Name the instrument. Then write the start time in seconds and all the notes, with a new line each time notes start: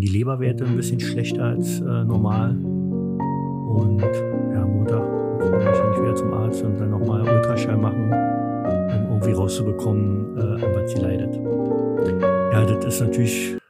grand piano
0.45 A#2
0.73 F3
1.02 D4
1.30 F4
1.57 F3
2.09 F#2
2.37 C#3
2.64 F#3
2.91 A#3
3.20 C#3 A#5
3.76 A#2
4.03 C5
4.32 A#3 C4 D4
4.85 A#3 C4 D4 A#4
4.99 G4
5.13 A4
5.40 F#2 A#4
5.53 C5
5.66 C#5
5.74 C5
5.80 C#5
5.95 A#3 C#4 F#4
6.48 A#3 C#4 F#4
7.01 A#2
7.27 D5
7.56 A#3 C4 D4
8.09 A#3 C4 D4 F5
8.65 F#2 D#5
9.21 A#3 C#4 F#4 C#5
9.80 A#3 C#4 F#4
10.38 A#2
10.63 C5
10.95 A#3 C4 D4
11.45 A#4
11.49 A#3 C4 D4
11.59 G4
11.71 A4
11.97 A#4
12.03 F#2
12.23 C#5
12.53 A#3 C#4 F#4
13.04 A#3 C#4 F#4